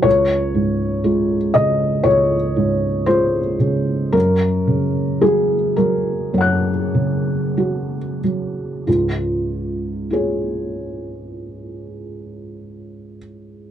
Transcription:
<<
  \new Staff \with { instrumentName = "Felt piano" } { \time 4/4 \key des \major \tempo 4 = 52 << { r1 | r2 <des'' ges'' ges'''>2 | r4 <f' aes' des''>2. | } \\ { des''4. ees''8 des''4 c''4 | bes'4 aes'8 bes'2 r8 | f'1 | } >> }
  \new Staff \with { instrumentName = "Felt piano" } { \clef bass \time 4/4 \key des \major des,8 aes,8 <aes f'>8 des8 des,8 aes,8 <aes f'>8 des8 | ges,8 des8 <ges ges'>8 ges8 ges,8 des8 <ges ges'>8 ges8 | <des, aes,>1 | }
>>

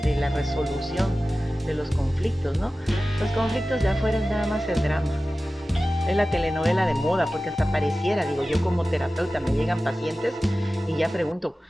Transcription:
<<
  \new Staff \with { instrumentName = "Lead electric guitar" } { \time 12/8 \key c \mixolydian \tempo 4. = 64 f''2~ f''8 r2 <g' ees''>8 <a' f''>8 e''8~ | e''2~ e''8 r8 g''4 g''8 bes''4 g''8~ | g''4. r1 r8 | }
  \new Staff \with { instrumentName = "Tonewheel organ" } { \time 12/8 \key c \mixolydian <e ees' aes' bes'>8 <ees c' g' a'>1~ <ees c' g' a'>4. | <d' e' g' bes'>1. | <fis f' bes' c''>8 <e' f' a' b'>1~ <e' f' a' b'>4. | }
  \new Staff \with { instrumentName = "Fingered electric bass" } { \clef bass \time 12/8 \key c \mixolydian c,4. a,,4. f,,4. g,,4. | c,4. d,4. e,4. a,4. | g,4. f,4. a,4. g,4. | }
  \new DrumStaff \with { instrumentName = "Drums" } \drummode { \time 12/8 <bd cymr>8 cymr8 cymr8 <cymr sn>8 cymr8 cymr8 <bd cymr>8 cymr8 <bd cymr>8 <cymr sn>8 cymr8 <cymr sn>8 | <bd cymr>8 cymr8 cymr8 <cymr sn>8 cymr8 cymr8 <bd cymr>8 cymr8 <bd cymr>8 <cymr sn>8 cymr8 cymr8 | <bd cymr>8 cymr8 cymr8 <cymr sn>8 cymr8 cymr8 <bd cymr>8 cymr8 cymr8 <cymr sn>8 cymr8 <cymr sn>8 | }
>>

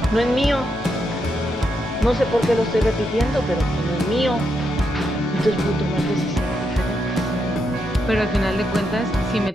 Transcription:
<<
  \new Staff \with { instrumentName = "String machine" } { \time 4/4 \key b \dorian \tempo 4 = 76 << { <a' cis'''>1~ | <a' cis'''>1 | <b' cis'''>1 | } \\ { <e'' fis''>1 | <d' fis''>1 | fis''1 | } >> }
  \new Staff \with { instrumentName = "Clean electric guitar" } { \time 4/4 \key b \dorian <a e' fis' cis''>2 <a e' fis' cis''>2 | <d fis a d' fis' cis''>2 <d fis a d' fis' cis''>2 | <b, fis b d' fis' cis''>8 <b d' fis' cis''>16 <b d' fis' cis''>16 <b, fis b d' fis' cis''>16 <b d' fis' cis''>8 <b d' fis' cis''>8 <b d' fis' cis''>16 <b d' fis' cis''>8 <b, fis b d' fis' cis''>8 <b d' fis' cis''>16 <b d' fis' cis''>16 | }
  \new Staff \with { instrumentName = "Overdriven electric guitar" } { \time 4/4 \key b \dorian <a, e a cis' e' a'>8 <a cis' e' a'>8 <a cis' e' a'>8 <a cis' e' a'>8 <a, e a cis' e' a'>8 <a cis' e' a'>8 <a cis' e' a'>8 <a cis' e' a'>8 | <d a d' fis' a'>8 <d' fis' a'>8 <a d' fis' a'>8 <d' fis' a'>8 <d a d' fis' a'>8 <d' fis' a'>8 <a d' fis' a'>8 <d' fis' a'>8 | <b, fis b d' fis'>8 <fis b d' fis'>8 <b, fis b d' fis'>16 <b d' fis'>8 <b d' fis'>8 <b d' fis'>16 <fis b d' fis'>16 <b d' fis'>16 <b, fis b d' fis'>8 <fis b d' fis'>16 <b d' fis'>16 | }
  \new Staff \with { instrumentName = "Grand piano" } { \clef bass \time 4/4 \key b \dorian a,,8 a,,8 a,,8 e,,8 a,,8 a,,8 a,,8 a,,8 | d,8 d,8 d,8 d,8 d,8 d8 d,8 d8 | b,,8 b,,8 b,,8 a,,8 b,,8 b,,8 b,,8 b,,8 | }
  \new DrumStaff \with { instrumentName = "Drums" } \drummode { \time 4/4 <cymc bd>8 <cymc bd>8 <cymc sn>8 cymc8 <cymc bd>8 <cymc bd>8 <cymc sn>8 <cymc bd>8 | <cymc bd>8 <cymc bd>8 <cymc sn>8 cymc8 <bd sn>16 sn8 sn16 sn8 sn16 sn16 | <cymc bd>8 <hho bd>8 <hho sn>8 hho8 <hho bd>8 <hho bd>8 <hho sn>8 <hho bd>8 | }
>>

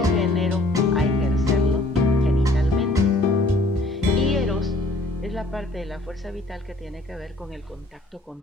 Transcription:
<<
  \new Staff \with { instrumentName = "Nylon-string guitar" } { \time 4/4 \key f \minor \tempo 4 = 109 << { <aes ees' g'>4 r8 <aes ees' g'>4. <aes ees' g'>8 r8 | <bes e' g'>4. <bes e' g'>4 <bes e' g'>4. | <f aes ees' g'>1~ | <f aes ees' g'>1 | } \\ { f2 c2 | c2 g,2 | r1 | r1 | } >> }
  \new Staff \with { instrumentName = "Upright bass" } { \clef bass \time 4/4 \key f \minor f,4. c,8 c,4 c,8 r8 | c,4. g,8 g,4 g,8 r8 | f,,1~ | f,,1 | }
  \new DrumStaff \with { instrumentName = "Drums" } \drummode { \time 4/4 <hh bd ss>8 hh8 hh8 <hh ss>8 <hh bd>8 hh8 <hh ss>8 hh8 | <hh bd>8 hh8 <hh ss>8 <hh bd>8 <hh bd ss>8 hh8 hh8 <hh bd>8 | <cymc bd>4 r4 r4 r4 | r4 r4 r4 r4 | }
>>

